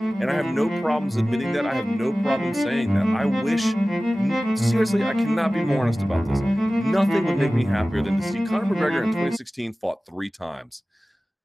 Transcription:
0.00 0.14 A3 medium
0.14 0.28 G3 soft
0.28 0.42 F3 soft
0.41 0.56 E3 soft
0.55 0.70 A3 medium
0.69 0.84 F3 soft
0.85 0.99 A#3 medium
0.98 1.12 G3 soft
1.12 1.27 A2 medium
1.29 1.42 A#3 soft
1.43 1.56 F3 soft
1.59 1.71 D4 soft
1.71 1.84 C4 medium
1.85 1.98 A#3 soft
1.99 2.12 A3 soft
2.12 2.26 G3 medium
2.26 2.40 C4 medium
2.40 2.55 F3 medium
2.55 2.70 D4 medium
2.70 2.85 A#3 medium
2.87 3.01 G2 medium
3.04 3.17 A3 medium
3.18 3.32 G3 medium
3.34 3.46 C4 medium
3.45 3.59 A#3 medium
3.61 3.74 A3 medium
3.74 3.88 G3 medium
3.89 4.02 F3 medium
4.03 4.16 A#3 medium
4.16 4.30 G3 medium
4.31 4.44 C4 medium
4.45 4.58 A3 medium
4.60 4.72 A#2 medium
4.75 4.87 A3 medium
4.88 5.00 G3 medium
5.01 5.13 C4 medium
5.14 5.26 A#3 medium
5.27 5.39 A3 medium
5.40 5.53 G3 medium
5.54 5.67 F3 medium
5.67 5.81 D3 medium
5.81 5.95 A#2 medium
5.96 6.10 G2 medium
6.11 6.25 E2 medium
6.27 6.40 C#2 medium
6.43 6.56 G3 medium
6.58 6.70 A3 medium
6.71 6.83 A#3 medium
6.83 6.96 A3 medium
6.96 7.09 G3 medium
7.10 7.23 E3 medium
7.24 7.37 F3 medium
7.37 7.51 D3 medium
7.51 7.64 A#2 medium
7.65 7.78 G2 medium
7.78 7.92 E2 medium
7.92 8.06 D2 medium
8.07 8.20 G3 medium
8.21 8.34 F3 medium
8.34 8.47 A#3 medium
8.48 8.61 A3 medium
8.61 8.75 G3 medium
8.74 8.88 F3 medium
8.89 9.03 E3 medium
9.02 9.16 A3 medium
9.15 9.30 F3 medium
9.31 9.37 A#3 medium

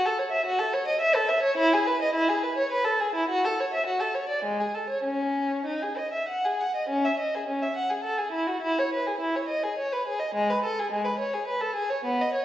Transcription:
0.06 0.20 A4 medium
0.19 0.33 C#5 medium
0.32 0.46 E5 medium
0.46 0.60 F#4 medium
0.59 0.74 A4 medium
0.74 0.88 C#5 medium
0.88 1.02 D#5 medium
1.01 1.16 E5 medium
1.15 1.30 A4 medium
1.29 1.44 E5 medium
1.43 1.58 C#5 medium
1.58 1.72 E4 medium
1.73 1.87 G#4 medium
1.87 2.01 B4 medium
2.02 2.16 D#5 medium
2.15 2.29 E4 medium
2.29 2.43 G#4 medium
2.43 2.58 B4 medium
2.57 2.71 C#5 medium
2.72 2.86 B4 medium
2.85 3.00 A4 medium
3.01 3.15 G#4 medium
3.16 3.30 E4 medium
3.29 3.44 F#4 medium
3.45 3.59 A4 medium
3.60 3.74 C#5 medium
3.74 3.88 E5 medium
3.87 4.01 F#4 medium
4.00 4.15 A4 medium
4.15 4.30 C#5 medium
4.29 4.44 D5 medium
4.45 4.59 G#3 medium
4.60 4.75 G#4 medium
4.75 4.90 A4 medium
4.90 5.05 C#5 medium
5.04 5.66 C#4 medium
5.66 5.82 D#4 medium
5.83 5.99 G#4 soft
5.98 6.14 D#5 soft
6.13 6.29 E5 medium
6.29 6.44 F#5 medium
6.45 6.61 G#4 soft
6.61 6.76 F#5 medium
6.76 6.91 D#5 medium
6.90 7.04 C#4 medium
7.06 7.20 E5 medium
7.20 7.34 D#5 medium
7.35 7.49 G#4 medium
7.48 7.62 C#4 medium
7.63 7.77 E5 medium
7.76 7.90 F#5 medium
7.90 8.04 G#4 medium
8.04 8.18 A4 medium
8.18 8.33 G#4 medium
8.32 8.47 E4 medium
8.47 8.63 F#4 medium
8.62 8.77 E4 medium
8.79 8.93 C#5 medium
8.94 9.07 B4 medium
9.07 9.22 G#4 medium
9.21 9.35 E4 medium
9.36 9.50 C#5 medium
9.48 9.63 D#5 medium
9.63 9.78 G#4 medium
9.78 9.92 C#5 medium
9.93 10.07 B4 medium
10.08 10.21 G#4 medium
10.20 10.34 D#5 medium
10.35 10.49 G#3 medium
10.50 10.64 B4 medium
10.64 10.78 A4 medium
10.80 10.93 G#4 medium
10.92 11.06 G#3 medium
11.05 11.19 B4 medium
11.19 11.33 C#5 medium
11.34 11.47 G#4 medium
11.48 11.61 B4 medium
11.61 11.75 A4 medium
11.76 11.90 G#4 medium
11.90 12.05 C#5 medium
12.05 12.19 B3 medium
12.21 12.35 D#5 medium
12.34 12.44 C#5 medium

